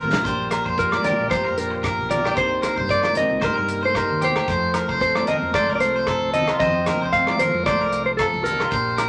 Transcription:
Already playing: C3 C4 F4 A#4
0.00 A1 G3 A3 A#4, shekere
0.13 snare, high conga, low agogo
0.25 A#1 A#2 F3 D4 F4 G4 C5, kick, shekere
0.51 A#4, cross-stick, closed hi-hat, low agogo, shekere
0.65 F2 C5, kick
0.78 F3 G3 F4 A#4, kick, shekere
0.92 D5, cross-stick, high conga, low agogo
1.04 A#3 G4 A#4 D5, closed hi-hat, low conga, shekere
1.19 A#1
1.30 G3 F4 C5, kick, cross-stick, high conga, low agogo, shekere
1.45 F2 A#4
1.58 A#2 G3 D4 A#4, closed hi-hat, shekere
1.71 muted clean electric guitar stroke
1.83 F4 A#4, kick, cross-stick, low agogo, shekere
1.99 B1
2.10 A#3 G4 A#4 D5, closed hi-hat, low conga, shekere
2.24 G4, cross-stick, low agogo
2.30 A#3 D5
2.36 C2 C3 G3 A#3 D#4 A#4 C5, kick, shekere
2.62 A#4, cross-stick, closed hi-hat, low agogo, shekere
2.76 G2 C5, kick
2.89 G3 A#3 D#4 D5, kick, shekere
3.03 D5, cross-stick, high conga, low agogo
3.15 C4 A#4 D#5, closed hi-hat, low conga, shekere
3.30 C2, high conga
3.41 G3 D#4 A#4 C5, kick, cross-stick, high conga, low agogo, shekere
3.55 G2 A#4
3.69 A#3, closed hi-hat, shekere
3.83 A3 C5
3.95 G3 D#4 A#4 C5, kick, cross-stick, low agogo, shekere
4.10 D#2
4.21 A3 G4 C5, closed hi-hat, low conga, shekere
4.36 G4 A#4, cross-stick, low agogo
4.48 F2 F3 C5, kick, shekere
4.74 A#4, cross-stick, closed hi-hat, low agogo, shekere
4.89 C2 C5, kick
5.00 A3 C4 A4 C5, kick, shekere
5.15 D5, cross-stick, high conga, low agogo
5.27 C4 A4 A#4 D#5, closed hi-hat, low conga, shekere
5.42 F2, high conga
5.54 A3 A4 C5 D5, kick, cross-stick, high conga, low agogo, shekere
5.69 C2 A#4
5.75 A#3 D5
5.80 C3 A3 F4 C5, closed hi-hat, shekere
5.96 C5
6.07 A4, kick, cross-stick, low agogo, shekere
6.21 C2
6.34 C4 A4 D#5, closed hi-hat, low conga, shekere
6.48 F4, cross-stick, low agogo
6.59 F2 F3 C4 C5 D#5, kick, low conga, shekere
6.86 A#4, cross-stick, closed hi-hat, high conga, low conga, low agogo, shekere
7.01 C2 C5
7.13 A3 C4 F5, muted clean electric guitar stroke, kick, shekere
7.27 D5, cross-stick, high conga, low agogo
7.39 A3 F4 A#4 C5, closed hi-hat, low conga, shekere
7.53 F2, high conga
7.66 A3 C5 D5, kick, cross-stick, high conga, low agogo, shekere
7.79 C2 A#4
7.92 C3 F4, closed hi-hat, shekere
8.06 A3 C5
8.17 F4 A4, kick, cross-stick, low agogo, shekere
8.21 F3
8.32 C2, high conga
8.44 G3 D4 A4 A#4, closed hi-hat, low conga, shekere
8.59 F4, cross-stick, low agogo
8.71 A#1 A#2 C5, kick, shekere
8.97 A#4, cross-stick, closed hi-hat, low agogo, shekere

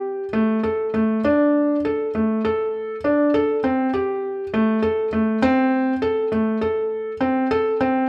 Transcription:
Already playing: G4
0.33 A3
0.63 A4
0.94 A3
1.24 D4
1.85 A4
2.15 A3
2.45 A4
3.04 D4
3.34 A4
3.64 C4
3.94 G4
4.54 A3
4.82 A4
5.13 A3
5.42 C4
6.02 A4
6.32 A3
6.61 A4
7.21 C4
7.51 A4
7.81 C4

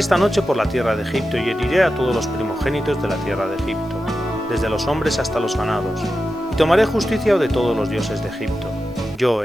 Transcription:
Already playing: A1 A3 C#4 E4 A4 C#5 E5
0.15 A2 E3 A3 C#4 E4 A4 C#5, snare, open hi-hat
0.40 A3 C#4 E4
0.64 E2 E3 A3 C#4 E4 A4 E5, kick, open hi-hat
0.89 A3 C#4 E4
1.13 A2 E3 A3 C#4 E4 A4 E5, snare, open hi-hat
1.37 A3 C#4 E4 F#4
1.62 D2 D3 A3 D4 F#4 A4 D5 E5, kick, open hi-hat
1.87 A3 D4 F#4 F#5
2.09 D3 A3 D4 E4 F#4 A4 D5, snare, open hi-hat
2.36 A3 D4 F#4
2.60 A1 D3 A3 D4 F#4 A4 E5, kick, open hi-hat
2.86 A3 D4 F#4
2.96 D4
3.09 D3 A3 D4 F#4 A4 C#5, snare, open hi-hat
3.32 D4 E4 F#4
3.36 A3
3.59 A1 A2 E3 A3 C#4 E4 A4 C#5, kick, open hi-hat
3.84 A3 C#4 E4
4.06 A2 E3 A3 C#4 E4 F#4 A4 B4 D5 E5, snare, open hi-hat
4.28 E4 C#5
4.33 A3 C#4 E4
4.56 E1 E3 A3 C#4 E4 A4 B4, kick, open hi-hat
4.81 A3 C#4 E4
5.05 A2 E3 A3 C#4 E4 A4 C#5, snare, open hi-hat
5.29 C#4 E4 F#4
5.33 A3
5.54 A1 A2 E3 A3 C#4 E4 A4 C#5, kick, open hi-hat
5.79 A3 C#4 E4
6.01 A2 E3 A3 C#4 E4 A4 B4, snare, open hi-hat
6.28 A3 C#4 E4
6.51 E1 E3 A3 C#4 E4 A4 E5, kick, open hi-hat
6.77 A3 C#4 E4
7.00 A2 E3 A3 B3 C#4 E4 A4 E5, snare, open hi-hat
7.25 A3 C#4 E4
7.49 A1 A2 E3 A3 C#4 E4 A4 E5, kick, open hi-hat
7.74 A3 C#4 E4
7.98 A2 E3 A3 C#4 E4 A4 C#5, snare, open hi-hat
8.22 A3 C#4 E4
8.47 G#1 E3 A3 C#4 E4 A4 B4, kick, open hi-hat
8.71 A3 C#4 E4
8.95 F#1 A2 E3 A3 C#4 E4 A4 C#5, snare, open hi-hat

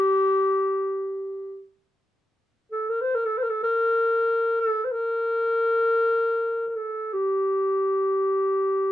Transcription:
Already playing: G4
2.72 A4
2.89 A#4
3.01 C5
3.15 A#4
3.25 A4
3.38 C5
3.43 A#4
3.49 A4
3.63 A#4
4.60 A4
4.84 C5
4.92 A#4
6.67 A#4
6.75 A4
7.13 G4

